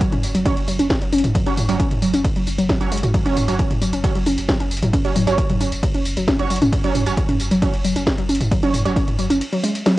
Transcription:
0.01 F#3, kick, closed hi-hat, ride, tambourine
0.12 F#1 C#4, closed hi-hat, mid tom
0.23 F#1, open hi-hat, tambourine
0.35 F#1 F#3, closed hi-hat, tambourine
0.45 F#3 C#4 C#5, kick, closed hi-hat, ride, tambourine
0.57 F#1, closed hi-hat
0.68 F#1 F#3, open hi-hat, tambourine
0.79 F#1 C#4, closed hi-hat, tambourine
0.90 kick, snare, ride
1.02 F#1 F#3, closed hi-hat
1.13 F#1 C#4, open hi-hat, tambourine
1.18 closed hi-hat
1.24 F#1, closed hi-hat, mid tom, tambourine
1.35 F#3, kick, closed hi-hat, ride, tambourine
1.47 F#1 F#3 C#4 C#5, closed hi-hat
1.58 F#1, mid tom, open hi-hat, tambourine
1.69 F#1 F#3 C#4 C#5, closed hi-hat, tambourine
1.80 C#4, kick, closed hi-hat, ride, tambourine
1.91 F#1, closed hi-hat, mid tom
2.02 F#1 F#3, open hi-hat, tambourine
2.14 F#1 C#4, closed hi-hat, tambourine
2.25 kick, closed hi-hat, ride, tambourine
2.36 F#1 F#3, closed hi-hat
2.47 F#1, open hi-hat, tambourine
2.59 F#1 F#3, closed hi-hat, tambourine
2.69 F#3, kick, snare, ride
2.81 F#1 F#3 C#4 C#5, closed hi-hat
2.92 F#1 G#3, open hi-hat, tambourine
2.98 closed hi-hat
3.03 F#1 F#4, closed hi-hat, mid tom, tambourine
3.14 F#3, kick, closed hi-hat, ride, tambourine
3.26 F#1 F#3 C#4 C#5, closed hi-hat
3.37 F#1, mid tom, open hi-hat, tambourine
3.48 F#1 F#3 C#4 C#5, closed hi-hat, tambourine
3.59 C#4, kick, closed hi-hat, ride
3.70 F#1, closed hi-hat, mid tom
3.81 F#1 F#3, open hi-hat, tambourine
3.93 F#1 C#4, closed hi-hat, tambourine
4.04 F#3 C#4 C#5, kick, closed hi-hat, ride, tambourine
4.15 F#1 F#3, closed hi-hat
4.26 F#1 C#4, open hi-hat, tambourine
4.38 F#1, closed hi-hat, tambourine
4.49 F#3, kick, snare, ride, tambourine
4.60 F#1 C#4, closed hi-hat
4.71 F#1, open hi-hat, tambourine
4.77 closed hi-hat
4.82 F#1 F#3, closed hi-hat, mid tom, tambourine
4.93 C#4, kick, closed hi-hat, ride, tambourine
5.05 F#1 F#3 C#4 C#5, closed hi-hat
5.16 F#1 F#3, mid tom, open hi-hat, tambourine
5.27 F#1 F#3 C#4 C#5, closed hi-hat, tambourine
5.38 kick, closed hi-hat, ride, tambourine
5.50 F#1 F#3, closed hi-hat, mid tom
5.61 F#1 C#4, open hi-hat, tambourine
5.72 F#1, closed hi-hat, tambourine
5.83 F#3, kick, closed hi-hat, ride
5.94 F#1 C#4, closed hi-hat
6.05 F#1, open hi-hat, tambourine
6.17 F#1 F#3, closed hi-hat, tambourine
6.28 C#4, kick, snare, ride, tambourine
6.39 F#1 F#3 C#4 C#5, closed hi-hat
6.50 F#1 F#3, open hi-hat, tambourine
6.56 closed hi-hat
6.61 F#1 C#4, closed hi-hat, mid tom, tambourine
6.72 kick, closed hi-hat, ride, tambourine
6.84 F#1 F#3 C#4 C#5, closed hi-hat
6.95 F#1 C#4, mid tom, open hi-hat, tambourine
7.06 F#1 F#3 C#4 C#5, closed hi-hat, tambourine
7.17 F#3, kick, closed hi-hat, ride
7.29 F#1 C#4, closed hi-hat, mid tom
7.40 F#1, open hi-hat, tambourine
7.51 F#1 F#3, closed hi-hat, tambourine
7.62 F#3 C#4 C#5, kick, closed hi-hat, ride, tambourine
7.73 F#1, closed hi-hat
7.84 F#1 F#3, open hi-hat, tambourine
7.96 F#1 C#4, closed hi-hat, tambourine
8.07 kick, snare, ride, tambourine
8.18 F#1 F#3, closed hi-hat
8.29 F#1 C#4, open hi-hat, tambourine
8.35 closed hi-hat
8.41 F#1, closed hi-hat, mid tom, tambourine
8.51 F#3, kick, closed hi-hat, ride, tambourine
8.63 F#1 F#3 C#4 C#5, closed hi-hat
8.74 F#1, mid tom, open hi-hat, tambourine
8.85 F#1 F#3 C#4 C#5, closed hi-hat, tambourine
8.96 C#4, kick, closed hi-hat, ride, tambourine
9.08 F#1, closed hi-hat, mid tom
9.19 F#1 F#3, open hi-hat, tambourine
9.30 F#1 C#4, closed hi-hat, tambourine
9.41 closed hi-hat, ride, tambourine
9.53 F#3, closed hi-hat
9.64 G#3, open hi-hat, tambourine
9.75 closed hi-hat, tambourine
9.86 F#3, snare, open hi-hat, ride, tambourine

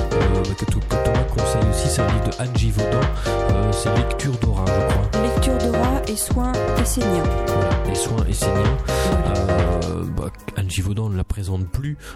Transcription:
Already playing: A#5
0.11 A#1 D4 F4 G#4 A#4, closed hi-hat, tambourine, cabasa
0.21 kick, snare, clap, closed hi-hat, tambourine, cabasa
0.35 closed hi-hat, cabasa
0.44 snare, closed hi-hat, open hi-hat, tambourine
0.58 closed hi-hat, tambourine, cabasa
0.68 kick, closed hi-hat, cabasa
0.82 snare, closed hi-hat, cabasa
0.91 C2 G4 A#4 C5 D#5, closed hi-hat, open hi-hat, tambourine, cabasa
1.05 C2 G4 A#4 C5 D#5, closed hi-hat, tambourine, cabasa
1.14 kick, snare, clap, closed hi-hat, tambourine, cabasa
1.28 closed hi-hat, cabasa
1.38 C2 G4 A#4 C5 D#5, snare, closed hi-hat, open hi-hat, tambourine, cabasa
1.52 closed hi-hat, tambourine, cabasa
1.61 D#2 F4 G4 C5 D#5, kick, closed hi-hat, tambourine, cabasa
1.75 snare, closed hi-hat, cabasa
1.85 open hi-hat, tambourine, cabasa
1.98 D#2 F4 G4 C5 D#5, closed hi-hat, tambourine, cabasa
2.09 kick, snare, clap, closed hi-hat, tambourine, cabasa
2.22 closed hi-hat, cabasa
2.32 closed hi-hat, open hi-hat, tambourine, cabasa
2.46 snare, closed hi-hat, tambourine, cabasa
2.55 kick, closed hi-hat, tambourine, cabasa
2.69 closed hi-hat, cabasa
2.78 G#1 F4 G#4 C5 D#5, closed hi-hat, open hi-hat, tambourine, cabasa
2.92 G#1 F4 G#4 C5 D#5, closed hi-hat, tambourine, cabasa
3.02 kick, snare, clap, closed hi-hat, tambourine, cabasa
3.16 closed hi-hat, cabasa
3.26 G1 F4 G4 A#4 D5, closed hi-hat, open hi-hat, tambourine, cabasa
3.39 closed hi-hat, tambourine, cabasa
3.49 G1 F4 G4 A#4 D5, kick, closed hi-hat, tambourine, cabasa
3.63 closed hi-hat, cabasa
3.72 closed hi-hat, open hi-hat, tambourine, cabasa
3.86 G1 F4 G4 A#4 D5, closed hi-hat, tambourine, cabasa
3.96 kick, snare, clap, closed hi-hat, tambourine, cabasa
4.10 closed hi-hat, cabasa
4.20 snare, closed hi-hat, open hi-hat, tambourine, cabasa
4.33 snare, closed hi-hat, tambourine, cabasa
4.43 kick, closed hi-hat, tambourine, cabasa
4.57 snare, closed hi-hat, cabasa
4.66 C2 G4 A#4 C5 D#5, closed hi-hat, open hi-hat, tambourine, cabasa
4.80 C2 G4 A#4 C5 D#5, closed hi-hat, tambourine, cabasa
4.90 kick, snare, clap, closed hi-hat, cabasa
5.04 closed hi-hat, cabasa
5.12 C2 G4 A#4 C5 D#5, snare, closed hi-hat, open hi-hat, tambourine, cabasa
5.27 closed hi-hat, tambourine, cabasa
5.37 D#2 F4 G4 C5 D#5, kick, closed hi-hat, tambourine, cabasa
5.50 snare, closed hi-hat, cabasa
5.60 open hi-hat, tambourine, cabasa
5.73 D#2 F4 G4 C5 D#5, closed hi-hat, tambourine, cabasa
5.83 kick, snare, clap, closed hi-hat, tambourine, cabasa
5.97 closed hi-hat, cabasa
6.07 closed hi-hat, open hi-hat, tambourine, cabasa
6.21 snare, closed hi-hat, tambourine, cabasa
6.30 kick, closed hi-hat, tambourine, cabasa
6.44 closed hi-hat, cabasa
6.54 G#1 F4 G#4 C5 D#5, closed hi-hat, open hi-hat, tambourine, cabasa
6.68 G#1 F4 G#4 C5 D#5, closed hi-hat, tambourine, cabasa
6.77 kick, snare, clap, closed hi-hat, cabasa
6.91 closed hi-hat, cabasa
7.01 G1 F4 G4 A#4 D5, closed hi-hat, open hi-hat, tambourine, cabasa
7.14 closed hi-hat, tambourine, cabasa
7.24 G1 F4 G4 A#4 D5, kick, closed hi-hat, tambourine, cabasa
7.38 closed hi-hat, cabasa
7.47 G1 F4 G4 A#4 D5, closed hi-hat, open hi-hat, tambourine, cabasa
7.61 G1 F4 G4 A#4 D5, closed hi-hat, tambourine, cabasa
7.71 kick, snare, clap, closed hi-hat, tambourine, cabasa
7.85 G1 F4 G4 A#4 G5, closed hi-hat, cabasa
7.95 snare, closed hi-hat, open hi-hat, tambourine, cabasa
8.08 snare, closed hi-hat, tambourine, cabasa
8.18 kick, closed hi-hat, tambourine, cabasa
8.32 snare, closed hi-hat, cabasa
8.41 C2 G4 A#4 C5 D#5, closed hi-hat, open hi-hat, tambourine, cabasa
8.55 C2 G4 A#4 C5 D#5, closed hi-hat, tambourine, cabasa
8.65 kick, snare, clap, closed hi-hat, tambourine, cabasa
8.79 closed hi-hat, cabasa
8.88 C2 G4 A#4 C5 D#5, snare, closed hi-hat, open hi-hat, tambourine, cabasa
9.02 closed hi-hat, tambourine, cabasa
9.12 D#2 F4 G4 C5 D#5, kick, closed hi-hat, tambourine, cabasa
9.25 snare, closed hi-hat, cabasa
9.35 open hi-hat, tambourine, cabasa
9.49 D#2 F4 G4 C5 D#5, closed hi-hat, tambourine, cabasa
9.59 kick, snare, clap, closed hi-hat, cabasa
9.72 closed hi-hat, cabasa
9.82 closed hi-hat, open hi-hat, tambourine, cabasa

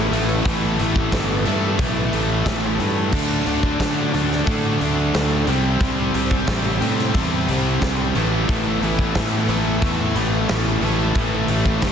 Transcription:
Already playing: A1 A2 E3 A3 B3 E4 A4 B4 A5 E6
0.11 A1 A2 E3 A3 B3 E4, open hi-hat
0.15 A4
0.45 A1 A2 E3 A3, kick, open hi-hat
0.79 A1 A2 E3 A3, open hi-hat
0.96 kick
1.11 G1 A2 E3 A3, kick, snare, open hi-hat
1.45 G2 A2 E3 A3 B3 E4 A4, open hi-hat
1.79 B1 A2 E3 A3, kick, open hi-hat
2.12 A1 A2 E3 A3, open hi-hat
2.45 A1 A2 E3 A3, kick, snare, open hi-hat
2.79 G2 A2 E3 A3, open hi-hat
3.12 D2 D3 F#3 A3 D4 A4 D5 F#5, kick, crash
3.46 D2 D3 A3 D4, open hi-hat
3.63 kick
3.80 D3 A3 D4, kick, snare, open hi-hat
4.13 D2 D3 A3 D4, open hi-hat
4.32 snare
4.45 A2 D3 F#3 A3 D4 A4, kick, open hi-hat
4.79 D2 D3 A3 D4, open hi-hat
5.14 D2 D3 A3 D4, snare, open hi-hat
5.46 C2 C3 G3 C4 E4 C5 A5, open hi-hat
5.50 G4
5.80 C2 C3 G3 C4, kick, open hi-hat
6.14 C2 C3 G3 C4, open hi-hat
6.31 kick
6.47 A1 C3 G3 C4, kick, snare, open hi-hat
6.80 A2 C3 G3 C4 E4 G4, open hi-hat
6.99 snare
7.14 E2 C3 G3 C4, kick, open hi-hat
7.47 C2 C3 G3 C4, open hi-hat
7.81 C2 C3 G3 C4, kick, snare, open hi-hat
8.15 A1 A2 E3 A3 B3 E4 A4 B4 A5 E6, open hi-hat
8.48 A1 A2 E3 A3, kick, open hi-hat
8.81 A1 A2 E3 A3, open hi-hat
8.99 kick
9.15 A2 E3 A3, kick, snare, open hi-hat
9.48 A1 A2 E3 A3 B3 E4 A4, open hi-hat
9.81 E2 A2 E3 A3, kick, open hi-hat
10.15 A1 A2 E3 A3, open hi-hat
10.48 A1 A2 E3 A3, snare, open hi-hat
10.81 A1 A2 E3 A3 B3 E4 A4, open hi-hat
11.15 A1 A2 E3 A3, kick, open hi-hat
11.48 A1 A2 E3 A3, open hi-hat
11.66 kick
11.82 G1 A2 E3 A3, kick, snare, open hi-hat

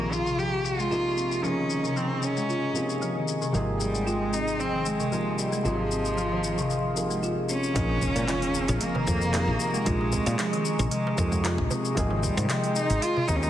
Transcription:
Already playing: A#1 C3 F3 A#3 D#4 G#4 F5 A#5 C#6
0.00 D#3
0.13 F4, shaker
0.26 C3, shaker
0.38 F3 G4, shaker
0.65 F4, shaker
0.79 G#3, shaker
0.90 C3 F3 A#3 D#4 F4 G#4, shaker
1.17 C4, shaker
1.32 shaker
1.42 C#3 F3 A#3 C#4 D#4 D#5, shaker
1.46 G#4
1.57 D#3
1.70 shaker
1.84 C3, shaker
1.96 F3 C4, shaker
2.23 C#4, shaker
2.37 G#3, shaker
2.49 F4, shaker
2.73 C3 F3 A#3 C4 D#4, shaker
2.77 G#4
2.90 shaker
3.02 F3, shaker
3.15 D#3
3.28 shaker
3.42 C3, shaker
3.52 G#1 C3 F3 A#3 D#4 G5 C6, shaker
3.56 G#4
3.81 G3, shaker
3.94 G#3, shaker
4.07 G#3 F4, shaker
4.33 C4 D#4, shaker
4.48 shaker
4.59 F3 C4, shaker
4.73 D#3
4.86 G#3, shaker
5.00 C3, shaker
5.11 C3 F3 A#3 D#4 G#4, shaker
5.39 G3, shaker
5.53 G#3, shaker
5.63 G#1 C3 F3 A#3 D#4 F4 G#4 F5, shaker
5.92 C4, shaker
6.05 shaker
6.18 F3, shaker
6.32 D#3
6.44 shaker
6.58 C3, shaker
6.70 F3, shaker
6.95 C3 F3 A#3 D#4 G#4, shaker
7.10 G#3, shaker
7.23 F4, shaker
7.49 C4 C#4, shaker
7.63 shaker
7.74 A#1 C#3 F3 A#3 D#4 G#4 F5 A#5 C#6, kick, open hi-hat, impact, shaker
7.89 darbuka ka
8.02 kick, darbuka dum, shaker
8.16 A#2 G#3, open hi-hat, shaker
8.28 F4, clap, open hi-hat, shaker
8.42 open hi-hat
8.55 C4, shaker
8.68 A#1, open hi-hat, darbuka ka, darbuka tek, shaker
8.80 F3 A#3, open hi-hat, shaker
8.95 D#3, darbuka tek, darbuka dum
9.07 F2, kick, darbuka tek, shaker
9.21 C3, shaker
9.33 C3 F3 A#3 D#4 G#4, clap, open hi-hat, shaker
9.47 A#1
9.60 shaker
9.74 G#3, shaker
9.84 A#1 C3 F3 G#3 A#3 D#4 F4 G#4 D#5, kick, open hi-hat, shaker
10.01 darbuka ka
10.12 C4, kick, darbuka dum, shaker
10.26 A#2, open hi-hat, shaker
10.39 F3, clap, open hi-hat, shaker
10.53 D#3, open hi-hat
10.65 shaker
10.79 A#1 C3, open hi-hat, darbuka ka, darbuka tek, shaker
10.91 F3 G#3, open hi-hat, shaker
11.07 darbuka tek
11.16 F2 C3 F3 A#3 D#4, kick, darbuka ka, shaker
11.20 G#4
11.31 G#3, kick, shaker
11.44 F4, clap, open hi-hat, shaker
11.58 A#1, kick
11.70 C4, darbuka ka, darbuka dum, shaker
11.85 shaker
11.95 G#1 C3 F3 A#3 D#4 G5 C6, kick, open hi-hat, shaker
11.99 G#4
12.11 D#3, darbuka ka
12.23 G3, kick, darbuka dum, shaker
12.37 G#2 C3, open hi-hat, shaker
12.49 F3 G#3, clap, open hi-hat, shaker
12.64 open hi-hat
12.76 D#4, shaker
12.89 G#1 G#3, open hi-hat, darbuka ka, darbuka tek, shaker
13.02 F4, open hi-hat, shaker
13.17 darbuka tek, darbuka dum
13.28 D#2 C4 D#4, kick, darbuka tek, shaker
13.36 C#4
13.43 D#4, shaker

